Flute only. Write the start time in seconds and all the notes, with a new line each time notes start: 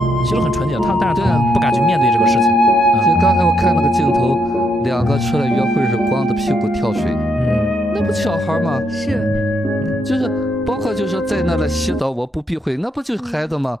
Already playing: C6
0.78 A#5
1.28 G#5
5.03 G5
6.47 F5
6.98 D#5
8.00 C#5
9.08 C#5
10.22 C5